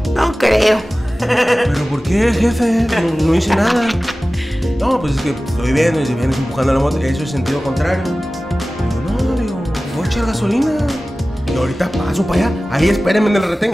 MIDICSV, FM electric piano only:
0, 0, Header, 1, 2, 480
1, 0, Start_track
1, 0, Key_signature, -5, "minor"
1, 0, Tempo, 571429
1, 44, Time_signature, 4, 2, 24, 8
1, 11267, End_track
2, 0, Start_track
2, 0, Title_t, "FM electric piano"
2, 0, Program_c, 0, 5
2, 0, Control_c, 0, 64, 127
2, 39, Note_on_c, 0, 56, 76
2, 42, Note_on_c, 0, 60, 65
2, 48, Note_on_c, 0, 61, 72
2, 53, Note_on_c, 0, 65, 70
2, 56, Control_c, 0, 64, 0
2, 56, Note_on_c, 0, 70, 88
2, 212, Control_c, 0, 64, 127
2, 1688, Note_off_c, 0, 56, 0
2, 1689, Note_off_c, 0, 60, 0
2, 1693, Note_off_c, 0, 61, 0
2, 1695, Note_off_c, 0, 65, 0
2, 1696, Note_off_c, 0, 70, 0
2, 1724, Note_on_c, 0, 56, 62
2, 1728, Note_on_c, 0, 60, 57
2, 1731, Note_on_c, 0, 61, 54
2, 1733, Note_on_c, 0, 65, 52
2, 1736, Note_on_c, 0, 68, 68
2, 1951, Note_off_c, 0, 61, 0
2, 1958, Note_on_c, 0, 54, 80
2, 1961, Note_on_c, 0, 61, 68
2, 1962, Note_off_c, 0, 65, 0
2, 1964, Note_off_c, 0, 56, 0
2, 1966, Note_off_c, 0, 60, 0
2, 1969, Note_on_c, 0, 63, 69
2, 1970, Note_off_c, 0, 68, 0
2, 1972, Note_on_c, 0, 65, 66
2, 1975, Control_c, 0, 64, 0
2, 1978, Note_on_c, 0, 70, 83
2, 2109, Control_c, 0, 64, 127
2, 2206, Note_off_c, 0, 70, 0
2, 2352, Note_on_c, 0, 68, 69
2, 2441, Note_off_c, 0, 68, 0
2, 2447, Note_on_c, 0, 70, 75
2, 2584, Note_off_c, 0, 70, 0
2, 2593, Note_on_c, 0, 72, 78
2, 2681, Note_off_c, 0, 72, 0
2, 2689, Note_on_c, 0, 73, 75
2, 2825, Note_off_c, 0, 73, 0
2, 2838, Note_on_c, 0, 75, 70
2, 2902, Note_off_c, 0, 54, 0
2, 2903, Note_off_c, 0, 61, 0
2, 2907, Note_off_c, 0, 63, 0
2, 2909, Note_off_c, 0, 65, 0
2, 2919, Note_on_c, 0, 56, 78
2, 2925, Note_on_c, 0, 60, 76
2, 2930, Note_on_c, 0, 63, 71
2, 2934, Note_on_c, 0, 65, 75
2, 2937, Control_c, 0, 64, 0
2, 2939, Note_on_c, 0, 72, 86
2, 3062, Note_off_c, 0, 75, 0
2, 3079, Control_c, 0, 64, 127
2, 3862, Note_off_c, 0, 56, 0
2, 3865, Note_off_c, 0, 60, 0
2, 3868, Note_off_c, 0, 63, 0
2, 3870, Note_off_c, 0, 65, 0
2, 3872, Note_off_c, 0, 72, 0
2, 3880, Note_on_c, 0, 56, 78
2, 3887, Note_on_c, 0, 60, 71
2, 3889, Note_on_c, 0, 61, 66
2, 3894, Control_c, 0, 64, 0
2, 3896, Note_on_c, 0, 65, 69
2, 3900, Note_on_c, 0, 70, 86
2, 4022, Control_c, 0, 64, 127
2, 5768, Note_off_c, 0, 56, 0
2, 5772, Note_off_c, 0, 60, 0
2, 5773, Note_off_c, 0, 61, 0
2, 5776, Note_off_c, 0, 65, 0
2, 5778, Note_off_c, 0, 70, 0
2, 5797, Note_on_c, 0, 54, 75
2, 5801, Note_on_c, 0, 61, 75
2, 5805, Note_on_c, 0, 63, 70
2, 5811, Note_on_c, 0, 65, 69
2, 5815, Control_c, 0, 64, 0
2, 5817, Note_on_c, 0, 70, 85
2, 5977, Control_c, 0, 64, 127
2, 6741, Note_off_c, 0, 54, 0
2, 6743, Note_off_c, 0, 61, 0
2, 6745, Note_off_c, 0, 63, 0
2, 6748, Note_off_c, 0, 65, 0
2, 6751, Note_off_c, 0, 70, 0
2, 6758, Note_on_c, 0, 56, 81
2, 6763, Note_on_c, 0, 60, 75
2, 6767, Note_on_c, 0, 63, 74
2, 6772, Note_on_c, 0, 65, 70
2, 6773, Control_c, 0, 64, 0
2, 6776, Note_on_c, 0, 72, 90
2, 6897, Control_c, 0, 64, 127
2, 7701, Note_off_c, 0, 56, 0
2, 7704, Note_off_c, 0, 60, 0
2, 7706, Note_off_c, 0, 63, 0
2, 7709, Note_off_c, 0, 65, 0
2, 7711, Note_off_c, 0, 72, 0
2, 7721, Note_on_c, 0, 56, 78
2, 7727, Note_on_c, 0, 60, 65
2, 7731, Note_on_c, 0, 61, 71
2, 7734, Control_c, 0, 64, 0
2, 7737, Note_on_c, 0, 65, 65
2, 7743, Note_on_c, 0, 69, 68
2, 7797, Note_on_c, 0, 70, 81
2, 7799, Note_off_c, 0, 69, 0
2, 7871, Control_c, 0, 64, 127
2, 9609, Note_off_c, 0, 56, 0
2, 9612, Note_off_c, 0, 60, 0
2, 9614, Note_off_c, 0, 61, 0
2, 9617, Note_off_c, 0, 65, 0
2, 9634, Note_on_c, 0, 54, 106
2, 9638, Note_on_c, 0, 61, 100
2, 9643, Note_on_c, 0, 63, 100
2, 9644, Note_off_c, 0, 70, 0
2, 9650, Note_on_c, 0, 65, 99
2, 9655, Note_on_c, 0, 70, 101
2, 9656, Control_c, 0, 64, 0
2, 9810, Note_off_c, 0, 54, 0
2, 9813, Note_off_c, 0, 61, 0
2, 9815, Note_off_c, 0, 63, 0
2, 9819, Note_off_c, 0, 65, 0
2, 9822, Note_off_c, 0, 70, 0
2, 9826, Control_c, 0, 64, 127
2, 10022, Note_on_c, 0, 54, 103
2, 10027, Note_on_c, 0, 61, 102
2, 10033, Note_on_c, 0, 63, 100
2, 10039, Note_on_c, 0, 65, 103
2, 10044, Note_on_c, 0, 70, 95
2, 10180, Note_off_c, 0, 54, 0
2, 10183, Note_off_c, 0, 61, 0
2, 10186, Note_off_c, 0, 63, 0
2, 10189, Note_off_c, 0, 65, 0
2, 10192, Note_off_c, 0, 70, 0
2, 10361, Note_on_c, 0, 54, 107
2, 10365, Note_on_c, 0, 61, 97
2, 10369, Note_on_c, 0, 63, 107
2, 10375, Note_on_c, 0, 65, 109
2, 10382, Note_on_c, 0, 70, 110
2, 10534, Note_off_c, 0, 54, 0
2, 10536, Note_off_c, 0, 61, 0
2, 10539, Note_off_c, 0, 63, 0
2, 10542, Note_off_c, 0, 65, 0
2, 10546, Note_off_c, 0, 70, 0
2, 10612, Control_c, 0, 64, 0
2, 10748, Note_on_c, 0, 56, 106
2, 10752, Note_on_c, 0, 60, 102
2, 10759, Control_c, 0, 64, 127
2, 10759, Note_on_c, 0, 63, 104
2, 10762, Note_on_c, 0, 65, 101
2, 10770, Note_on_c, 0, 72, 104
2, 10903, Note_off_c, 0, 56, 0
2, 10906, Note_off_c, 0, 60, 0
2, 10909, Note_off_c, 0, 63, 0
2, 10911, Note_off_c, 0, 65, 0
2, 10916, Note_off_c, 0, 72, 0
2, 11267, End_track
0, 0, End_of_file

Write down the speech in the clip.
No creo. ¿Pero por qué, jefe? No, no hice nada. No, pues es que estoy viendo y si vienes empujando la moto, eso es sentido contrario. Le digo, no, le digo, voy a echar gasolina. Y ahorita paso para allá. Ahí espérenme en el retén.